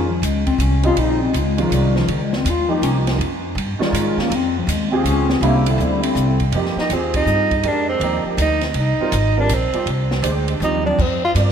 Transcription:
Already playing: F2
0.09 F3
0.22 C#2 G#3, hi-hat pedal, ride
0.46 C4, kick, ride
0.58 C2 C#4, hi-hat pedal, ride
0.83 C#3 G3 C4 D#4 F4, ride
0.96 A#1 D#4, ride
1.23 C4
1.33 C#2, hi-hat pedal, ride
1.38 G#3
1.57 D#3 F3 G#3 C#4 F4, ride
1.70 C2 G3, hi-hat pedal, ride
1.96 F3, snare
2.08 C#2 D#3, ride
2.22 G#3
2.33 snare
2.37 C4
2.45 D#2, hi-hat pedal, ride
2.50 F4
2.68 F3 A#3 D#4 G4
2.82 C2 C#4, hi-hat pedal, ride
3.07 snare, ride
3.18 F2, ride
3.55 G2, ride
3.79 D#3 G3 G#3 C#4 F4, muted upright bass stroke, snare
3.92 G#2, hi-hat pedal, ride
3.97 G#3
4.17 A#3, muted upright bass stroke, snare
4.30 F2, ride
4.35 C4
4.58 F3
4.67 D#2 G#3, hi-hat pedal, ride
4.91 C4 F4 G4 G#4
5.04 C#2 C#4, hi-hat pedal, ride
5.29 C4, snare
5.41 C2 D3 G3 A#3 C4 E4, ride
5.66 D3, ride
5.78 D2 D3 G3 C4 E4, hi-hat pedal
6.02 C4, ride
6.15 C2, hi-hat pedal
6.40 kick, ride
6.52 F2 F3 A#3 D#4 G4, ride
6.66 snare
6.76 muted upright bass stroke, snare
6.80 D#4
6.90 D#2 C4 F4 G4 G#4, hi-hat pedal, ride
7.14 D#4, kick, ride
7.26 G2, hi-hat pedal
7.51 kick, ride
7.63 F2 G#3 D4 G4 A#4, ride
7.67 D4
7.89 C4
8.00 D#2 F3 A#3 D#4 G4, ride
8.24 muted upright bass stroke
8.37 D2, hi-hat pedal, ride
8.42 D#4
8.61 snare, ride
8.65 C4
8.74 C2, ride
8.80 D#4
8.98 G3 C4 F4 A#4, muted upright bass stroke
9.12 G#1, hi-hat pedal, ride
9.37 G3 C4 D4 F4 A#4
9.49 A#1, hi-hat pedal, ride
9.54 C4
9.72 G3 C4 F4 G4, muted upright bass stroke, ride
9.86 C2, ride
10.11 snare
10.22 D2 G#3 D4 G4 C5, hi-hat pedal, ride
10.48 ride
10.60 D#2 G3 C4 D#4 F4 G4, hi-hat pedal, high tom
10.74 high tom
10.86 D4, high tom
10.98 F2 C4, kick, crash
11.24 F4
11.35 G2 C4 F4 A#4 D5, hi-hat pedal, ride

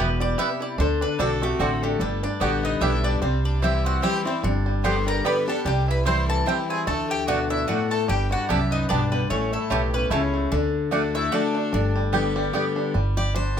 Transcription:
Already playing: E1 E2 G3 E4 G4
0.00 B2 B4
0.20 G3 D5
0.38 C3 B3 E4 G4 B4 E5 G5
0.61 E4 D5
0.78 D2 D3 D4 C5
1.01 D4 B4
1.19 B1 D3 A3 C4 D4 F#4 A4 D5 A5
1.42 A3 C4 F#4 G4
1.59 A1 D3 A3 C4 F#4 D5 A5
1.83 D4 G4
1.99 G1 G2 G3 A4
2.23 D4 D5
2.40 A1 D3 G3 B3 F#4 G4 D5 F#5 G5
2.63 B3 D#4 D#5
2.81 B1 D3 G3 B3 D4 E4 G4 D5 E5 G5
3.04 G3 D4 D5
3.22 C2 C3 G3 C4 C5
3.44 D4 D5
3.62 E3 G3 C4 E4 G4 C5 E5 G5
3.85 C4 F#4 F#5
4.02 E3 G3 C4 E4 G4 C5 G5
4.25 G3 C4 E4 C5
4.43 G1 G2 D4
4.66 G3
4.83 D3 G3 B3 G4 C5 D5 G5 C6
5.07 G3 A#4 A#5
5.25 D3 G3 B3 G4 B4 D5 G5 B5
5.47 B3 D4 G4 A4 A5
5.65 C2 C3 G3 G4 G5
5.88 E4 B4 B5
6.05 E3 G3 C4 E4 C5 G5 C6
6.28 E3 A4 A5
6.46 E3 G3 C4 E4 G4 C5 G5
6.70 C4 G#4 G#5
6.87 D2 D3 A3 A4 A5
7.10 G4 G5
7.27 B2 A3 D4 F#4 D5 F#5
7.50 D4 E4 E5
7.67 A2 A3 D4 F#4 D5 F#5
7.90 A3 A4 A5
8.08 G1 G2 G3 G4 G5
8.31 D4 F#4 F#5
8.49 C2 F#2 B3 E4 G4 D5 E5 A5
8.71 B3 D#4 D#5
8.89 B1 G2 B3 D4 G4 D5 A5
9.12 G3 B3 B4
9.30 A1 A2 A3 C#4 C#5
9.53 A3 E4 A4
9.70 B1 B2 G3 A3 E4 G4 C#5 A5
9.93 B3 C#4 B4
10.10 C#2 C#3 A3 C#4 E4 C#5 A5
10.34 A3
10.52 D2 D3 D4
10.91 D3 A3 D4 F#4 D5 F#5
11.14 A3 E4 E5
11.31 D3 A3 D4 F#4 D5 F#5
11.55 D4
11.73 G1 G2 D4
11.96 G3
12.12 D3 G3 B3 G4 D5 G5
12.36 G3
12.53 D3 G3 B3 G4 D5 G5
12.76 D4
12.94 G1 G3
13.17 G4 D5
13.34 D4 C5

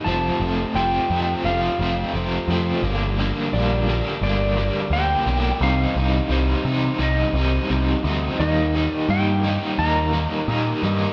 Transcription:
0.04 F1 F2 C3 F3 A3 C4 A5
0.40 F1 F2 C3 F3 A3 C4
0.74 F1 F2 C3 F3 A3 C4 G5
1.10 F2 C3 F3 A3 C4
1.44 F1 F2 C3 F3 A3 F5
1.48 C4
1.79 F1 F2 C3 F3 A3 C4
2.13 F1 F2 C3 F3 A3 C4
2.48 F2 C3 F3 A3 C4
2.82 G1 G2 D3 G3 A#3 D4
3.19 G2 D3 G3 A#3 D4
3.53 A#1 G2 D3 G3 A#3 D4 D5
3.89 G2 D3 G3 A#3 D4
4.21 G1 G2 D3 G3 A#3 D4 D5
4.57 G2 D3 G3 A#3 D4
4.90 D2 G2 D3 G3 A#3 G5
4.94 D4
5.26 B1 G2 D3 G3 A#3 D4
5.61 C2 C3 G3 C4 D#4 F5
5.95 C2 C3 G3 C4 D#4
6.29 C2 C3 G3 C4 D#4
6.65 C3 G3 C4 D#4
6.99 C2 C3 G3 C4 D#4 D#5
7.33 C2 C3 G3 C4 D#4
7.70 C2 C3 G3 C4 D#4
8.04 D2 C3 G3 C4 D#4
8.39 D#2 D#3 G3 A#3 D#4 D#5
8.75 D#3 G3 A#3 D#4
8.90 D5
9.09 G2 D#3 G3 A#3 D#4 G5
9.44 D#3 G3 A#3 D#4
9.78 D#2 D#3 G3 A#3 D#4 A#5
10.13 D#3 G3 A#3 D#4
10.48 A#2 D#3 G3 A#3 D#4
10.83 G2 D#3 G3 A#3 D#4

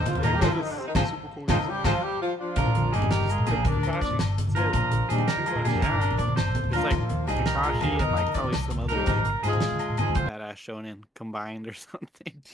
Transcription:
Already playing: C5
0.00 D#3 D#4
0.06 F3 F4, closed hi-hat, muted conga
0.15 D#2 A#3, high conga
0.23 D#3 F3 A#3 D#4 A#4, closed hi-hat, low conga, low agogo
0.33 G3 G4
0.41 G#1 F3 G#3 C4 F4 G#4 C5, kick, snare, muted conga, low agogo
0.52 E3 E4
0.61 D#3 D#4
0.70 D3 D4
0.78 C3 C4
0.87 D#3 D#4
0.95 G#1 F3 G#3 C4 F4 G#4 C5, kick, snare, muted conga, low agogo
1.48 G#1 D#3 F3 G#3 C4 D#4 F4 G#4 C5, kick, snare, muted conga, low agogo
1.68 G3 G4
1.85 G#1 F3 G#3 C4 F4 G#4 C5, kick, snare, muted conga, low agogo
2.02 G3 G4
2.21 F3 F4
2.39 F3 D4 F4
2.56 A#1 F3 A#3 D4 A#4, kick, closed hi-hat, muted conga, low agogo
2.66 low conga
2.75 A#1, closed hi-hat, high conga
2.84 low conga
2.92 G1 G3 A#3 D4 D#4 G4 G#4, muted steel-string acoustic guitar stroke, closed hi-hat, low conga, low agogo
3.02 muted conga, low conga
3.11 A#4, snare, closed hi-hat
3.20 high conga
3.29 G#3 F4 G#4, closed hi-hat, low agogo
3.38 low conga
3.47 A#1 F3 A#3 D4 G4 G#4 A#4, closed hi-hat, muted conga, low agogo
3.56 A#1
3.65 D4 A#4 D5, muted clean electric guitar stroke, kick, closed hi-hat, high conga
3.74 D2, low conga
3.83 closed hi-hat, low agogo
3.93 muted conga
4.01 F3 A#3 D4 D5, kick, closed hi-hat
4.11 high conga, low conga
4.19 G1, muted clean electric guitar stroke, snare, closed hi-hat, low agogo
4.38 closed hi-hat, muted conga
4.47 high conga, low conga
4.55 F3 A#3 D4 F4 A#4, closed hi-hat, low conga, low agogo
4.73 A#2 A#4, kick, closed hi-hat, muted conga, low agogo
4.82 low conga
4.92 A#1, closed hi-hat, high conga
5.01 low conga
5.09 A#2 F3 G3 A#3 D4 D#4 G4 G#4, closed hi-hat, low conga, low agogo
5.18 muted conga
5.27 A#4, snare, closed hi-hat
5.37 high conga
5.46 G#3 F4 G#4, closed hi-hat, low agogo
5.55 low conga
5.65 A#2 F3 A#3 D4 G4 G#4 A#4, closed hi-hat, muted conga, low agogo
5.74 F2
5.82 D4 A#4 D5, kick, closed hi-hat, high conga
5.91 G1, low conga
6.00 closed hi-hat, low agogo
6.11 A#1, muted conga
6.17 F3 A#3 D4 D5, kick, closed hi-hat
6.28 A#2, high conga, low conga
6.36 G1 C5, snare, closed hi-hat, low agogo
6.48 A#1
6.55 closed hi-hat, muted conga
6.64 D2, high conga, low conga
6.71 F3 A#3 D4 F4 A#4, closed hi-hat, low conga, low agogo
6.76 A#3
6.90 D#2 F3 A#3 D#4, muted clean electric guitar stroke, kick, closed hi-hat, muted conga, low agogo
7.00 low conga
7.09 D#2, closed hi-hat, high conga
7.18 low conga
7.26 C2 F3 G3 A#3 D#4 G4 G#4, closed hi-hat, low conga, low agogo
7.37 muted conga, low conga
7.46 A#4, snare, closed hi-hat
7.54 high conga
7.61 G#3 F4 G#4, closed hi-hat, low agogo
7.72 low conga
7.80 D#2 F3 A#3 D#4 G4 G#4 A#4, closed hi-hat, muted conga, low agogo
7.91 D#2
7.98 D#4 A#4 D#5, kick, closed hi-hat, high conga
8.09 F2, low conga
8.17 closed hi-hat, low agogo
8.27 muted conga
8.34 F3 A#3 D#4 D5, kick, closed hi-hat
8.44 high conga, low conga
8.53 C2, muted clean electric guitar stroke, snare, closed hi-hat, low agogo
8.70 closed hi-hat, muted conga
8.82 high conga, low conga
8.88 F3 A#3 D#4 A#4, closed hi-hat, low conga, low agogo
8.94 G3 G4
9.06 G#1 F3 C4 D#4 A#4, kick, closed hi-hat, muted conga, low agogo
9.16 low conga
9.25 G#1, closed hi-hat, high conga
9.35 low conga
9.43 G#2 F3 G#3 C4 D#4 F4 G#4, closed hi-hat, low agogo
9.53 muted conga, low conga
9.61 snare, closed hi-hat
9.72 high conga, low conga
9.79 closed hi-hat, low agogo
9.90 low conga
9.97 G#2 F3 G#3 C4 D#4 F4 G#4, closed hi-hat, muted conga, low agogo
10.08 D#2
10.15 F3 C4 F4 C5, kick, closed hi-hat, high conga
10.26 F1

